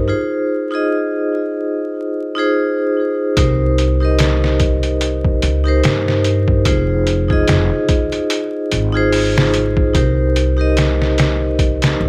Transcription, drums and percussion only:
3.37 kick loud
3.37 closed hi-hat medium
3.78 closed hi-hat medium
4.19 snare loud
4.19 closed hi-hat medium
4.44 snare soft
4.60 kick medium
4.60 closed hi-hat medium
4.83 closed hi-hat soft
5.01 closed hi-hat medium
5.24 kick medium
5.42 closed hi-hat medium
5.84 snare loud
5.84 closed hi-hat medium
6.08 snare soft
6.25 closed hi-hat medium
6.48 kick medium
6.65 kick loud
6.65 closed hi-hat medium
7.07 closed hi-hat medium
7.30 kick medium
7.48 snare loud
7.48 closed hi-hat medium
7.89 kick loud
7.89 closed hi-hat medium
8.12 closed hi-hat soft
8.30 closed hi-hat medium
8.71 closed hi-hat medium
9.12 open hi-hat medium
9.38 snare loud
9.54 closed hi-hat medium
9.77 kick loud
9.95 kick loud
9.95 closed hi-hat medium
10.36 closed hi-hat medium
10.77 snare loud
10.77 closed hi-hat medium
11.02 snare soft
11.18 snare loud
11.18 closed hi-hat medium
11.59 kick medium
11.59 closed hi-hat medium
11.82 snare loud
11.82 closed hi-hat medium

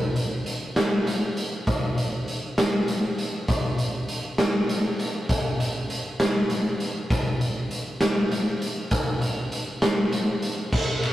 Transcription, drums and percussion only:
0.16 closed hi-hat medium
0.46 closed hi-hat medium
0.76 snare medium
0.76 closed hi-hat medium
1.07 closed hi-hat medium
1.37 closed hi-hat medium
1.67 kick loud
1.67 closed hi-hat medium
1.98 closed hi-hat medium
2.28 closed hi-hat medium
2.58 snare loud
2.58 closed hi-hat medium
2.88 closed hi-hat medium
3.18 closed hi-hat medium
3.48 kick loud
3.48 closed hi-hat medium
3.78 closed hi-hat medium
4.08 closed hi-hat medium
4.38 snare loud
4.38 closed hi-hat medium
4.69 closed hi-hat medium
4.99 closed hi-hat medium
5.29 kick loud
5.29 closed hi-hat medium
5.60 closed hi-hat medium
5.90 closed hi-hat medium
6.20 snare loud
6.20 closed hi-hat medium
6.50 closed hi-hat medium
6.80 closed hi-hat medium
7.10 kick loud
7.10 closed hi-hat medium
7.41 closed hi-hat medium
7.71 closed hi-hat medium
8.01 snare medium
8.01 closed hi-hat medium
8.31 closed hi-hat medium
8.62 closed hi-hat medium
8.91 kick loud
8.91 closed hi-hat loud
9.21 closed hi-hat medium
9.52 closed hi-hat medium
9.82 snare loud
9.82 closed hi-hat medium
10.12 closed hi-hat medium
10.42 closed hi-hat medium
10.73 kick loud
10.73 crash loud
11.03 ride medium

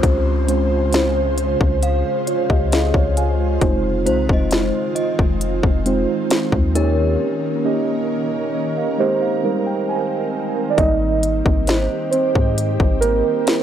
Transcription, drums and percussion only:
0.03 kick loud
0.03 closed hi-hat medium
0.49 closed hi-hat medium
0.93 snare loud
0.93 closed hi-hat medium
1.38 closed hi-hat medium
1.61 kick loud
1.83 closed hi-hat medium
2.27 closed hi-hat medium
2.50 kick medium
2.72 snare loud
2.72 closed hi-hat medium
2.94 kick medium
3.17 closed hi-hat medium
3.61 kick loud
3.61 closed hi-hat medium
4.07 closed hi-hat medium
4.29 kick loud
4.51 snare loud
4.51 closed hi-hat medium
4.96 closed hi-hat medium
5.19 kick loud
5.41 closed hi-hat medium
5.63 kick loud
5.86 closed hi-hat medium
6.31 snare loud
6.31 closed hi-hat medium
6.52 kick medium
6.75 closed hi-hat medium
10.78 kick loud
10.78 closed hi-hat medium
11.23 closed hi-hat medium
11.46 kick loud
11.67 snare loud
11.67 closed hi-hat medium
12.13 closed hi-hat medium
12.35 kick medium
12.58 closed hi-hat medium
12.80 kick loud
13.02 closed hi-hat medium
13.47 snare loud
13.47 closed hi-hat medium

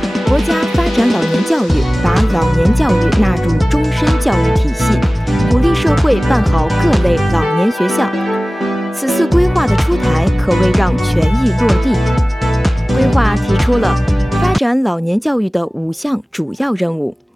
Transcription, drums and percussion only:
0.03 snare loud
0.03 open hi-hat medium
0.03 shaker medium
0.15 snare loud
0.15 shaker medium
0.27 kick loud
0.27 snare loud
0.27 closed hi-hat medium
0.27 shaker medium
0.39 snare loud
0.39 shaker medium
0.51 snare loud
0.51 open hi-hat medium
0.51 shaker medium
0.63 snare loud
0.63 shaker medium
0.75 kick loud
0.75 snare loud
0.75 closed hi-hat medium
0.75 shaker medium
0.87 snare loud
0.87 shaker medium
0.98 snare loud
0.98 open hi-hat medium
0.98 shaker medium
1.10 snare loud
1.10 shaker medium
1.22 snare loud
1.22 closed hi-hat medium
1.22 shaker medium
1.34 snare loud
1.34 shaker medium
1.46 open hi-hat medium
1.46 shaker medium
1.58 shaker medium
1.70 kick loud
1.70 closed hi-hat medium
1.70 crash loud
1.70 shaker medium
1.82 shaker soft
1.94 open hi-hat medium
1.94 shaker medium
2.06 shaker medium
2.17 kick loud
2.17 snare medium
2.17 clap loud
2.17 closed hi-hat medium
2.17 shaker medium
2.30 shaker medium
2.42 open hi-hat medium
2.42 shaker medium
2.53 shaker medium
2.65 kick loud
2.65 closed hi-hat medium
2.65 shaker medium
2.77 shaker medium
2.89 open hi-hat medium
2.89 shaker medium
3.01 shaker medium
3.13 kick loud
3.13 snare loud
3.13 clap loud
3.13 closed hi-hat medium
3.13 shaker medium
3.25 shaker medium
3.37 open hi-hat medium
3.37 shaker medium
3.49 shaker medium
3.60 kick loud
3.60 closed hi-hat medium
3.60 shaker medium
3.72 shaker medium
3.84 open hi-hat medium
3.84 shaker medium
3.96 shaker medium
4.08 kick loud
4.08 snare medium
4.08 clap loud
4.08 closed hi-hat medium
4.08 shaker medium
4.20 shaker medium
4.32 open hi-hat medium
4.32 shaker medium
4.44 shaker medium
4.56 kick loud
4.56 closed hi-hat medium
4.56 shaker medium
4.68 shaker medium
4.80 open hi-hat medium
4.80 shaker medium
4.92 shaker medium
5.03 kick loud
5.03 snare loud
5.03 clap loud
5.03 closed hi-hat medium
5.03 shaker medium
5.15 shaker medium
5.27 open hi-hat medium
5.27 shaker medium
5.39 shaker medium
5.51 kick loud
5.51 closed hi-hat medium
5.51 shaker medium
5.63 shaker medium
5.75 open hi-hat medium
5.75 shaker soft
5.87 shaker medium
5.98 kick loud
5.98 snare medium
5.98 clap loud
5.98 closed hi-hat medium
5.98 shaker medium
6.10 shaker medium
6.23 open hi-hat medium
6.23 shaker medium
6.34 shaker medium
6.46 kick loud
6.46 closed hi-hat medium
6.46 shaker medium
6.58 shaker medium
6.70 open hi-hat medium
6.70 shaker medium
6.82 shaker medium
6.94 kick loud
6.94 snare loud
6.94 clap loud
6.94 closed hi-hat medium
6.94 shaker medium
7.06 shaker medium
7.17 open hi-hat medium
7.17 shaker medium
7.30 shaker medium
9.32 kick loud
9.32 closed hi-hat medium
9.32 shaker medium
9.44 shaker medium
9.56 open hi-hat medium
9.56 shaker soft
9.68 shaker medium
9.79 kick loud
9.79 snare medium
9.79 clap loud
9.79 closed hi-hat medium
9.79 shaker medium
9.91 shaker medium
10.04 open hi-hat medium
10.04 shaker medium
10.15 shaker medium
10.27 kick loud
10.27 closed hi-hat medium
10.27 shaker medium
10.39 shaker medium
10.51 open hi-hat medium
10.51 shaker medium
10.63 shaker medium
10.75 kick loud
10.75 snare loud
10.75 clap loud
10.75 closed hi-hat medium
10.75 shaker medium
10.87 shaker medium
10.98 open hi-hat medium
10.98 shaker medium
11.11 shaker medium
11.22 kick loud
11.22 closed hi-hat medium
11.22 shaker medium
11.34 shaker medium
11.46 open hi-hat medium
11.46 shaker medium
11.58 shaker medium
11.69 kick loud
11.69 snare medium
11.69 clap loud
11.69 closed hi-hat medium
11.69 shaker medium
11.82 shaker medium
11.94 open hi-hat medium
11.94 shaker medium
12.06 shaker medium
12.17 kick loud
12.17 closed hi-hat medium
12.17 shaker medium
12.29 shaker medium
12.41 open hi-hat medium
12.41 shaker medium
12.53 shaker medium
12.65 kick loud
12.65 snare medium
12.65 clap loud
12.65 closed hi-hat medium
12.65 shaker medium
12.77 shaker medium
12.89 open hi-hat medium
12.89 shaker medium
13.01 shaker medium
13.13 kick loud
13.13 closed hi-hat medium
13.13 shaker medium
13.25 shaker medium
13.36 open hi-hat medium
13.36 shaker medium
13.48 shaker medium
13.60 kick loud
13.60 snare medium
13.60 clap loud
13.60 closed hi-hat medium
13.60 shaker medium
13.72 shaker medium
13.84 open hi-hat medium
13.84 shaker medium
13.96 shaker medium
14.08 kick loud
14.08 closed hi-hat medium
14.08 shaker medium
14.20 shaker medium
14.32 open hi-hat medium
14.32 shaker medium
14.44 shaker medium

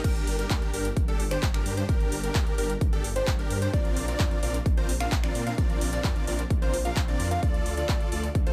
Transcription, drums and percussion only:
0.04 kick loud
0.04 closed hi-hat medium
0.04 crash loud
0.16 closed hi-hat soft
0.27 open hi-hat loud
0.39 closed hi-hat medium
0.50 kick loud
0.50 clap loud
0.50 closed hi-hat medium
0.62 closed hi-hat soft
0.74 open hi-hat loud
0.85 closed hi-hat medium
0.97 kick loud
0.97 closed hi-hat medium
1.08 closed hi-hat soft
1.20 open hi-hat loud
1.31 finger snap medium
1.31 closed hi-hat medium
1.43 kick loud
1.43 clap loud
1.43 closed hi-hat medium
1.54 finger snap medium
1.54 closed hi-hat soft
1.66 open hi-hat loud
1.77 closed hi-hat medium
1.89 kick loud
1.89 closed hi-hat medium
2.00 closed hi-hat soft
2.12 open hi-hat loud
2.24 closed hi-hat medium
2.35 kick loud
2.35 clap loud
2.35 closed hi-hat medium
2.47 closed hi-hat soft
2.58 open hi-hat loud
2.70 closed hi-hat medium
2.81 kick loud
2.81 closed hi-hat medium
2.93 closed hi-hat soft
3.04 open hi-hat loud
3.16 closed hi-hat medium
3.27 kick loud
3.27 clap loud
3.27 closed hi-hat medium
3.39 closed hi-hat soft
3.50 open hi-hat loud
3.62 closed hi-hat medium
3.74 kick loud
3.74 closed hi-hat medium
3.85 closed hi-hat soft
3.97 open hi-hat loud
4.08 closed hi-hat medium
4.20 kick loud
4.20 clap loud
4.20 closed hi-hat medium
4.31 closed hi-hat soft
4.43 open hi-hat loud
4.54 closed hi-hat medium
4.66 kick loud
4.66 closed hi-hat medium
4.77 closed hi-hat soft
4.89 open hi-hat loud
5.01 finger snap medium
5.01 closed hi-hat medium
5.12 kick loud
5.12 clap loud
5.12 closed hi-hat medium
5.24 finger snap medium
5.24 closed hi-hat soft
5.35 open hi-hat loud
5.47 closed hi-hat medium
5.58 kick loud
5.58 closed hi-hat medium
5.70 closed hi-hat soft
5.81 open hi-hat loud
5.93 closed hi-hat medium
6.04 kick loud
6.04 clap loud
6.04 closed hi-hat medium
6.16 closed hi-hat soft
6.27 open hi-hat loud
6.39 closed hi-hat medium
6.50 kick loud
6.50 closed hi-hat soft
6.62 closed hi-hat soft
6.74 open hi-hat loud
6.85 closed hi-hat medium
6.96 kick loud
6.96 clap loud
6.96 closed hi-hat medium
7.08 closed hi-hat soft
7.20 open hi-hat loud
7.31 closed hi-hat medium
7.43 kick loud
7.43 closed hi-hat medium
7.54 closed hi-hat soft
7.66 open hi-hat loud
7.77 closed hi-hat medium
7.89 kick loud
7.89 clap loud
7.89 closed hi-hat soft
8.00 closed hi-hat soft
8.12 open hi-hat loud
8.24 closed hi-hat medium
8.35 kick loud
8.35 closed hi-hat medium
8.47 closed hi-hat soft

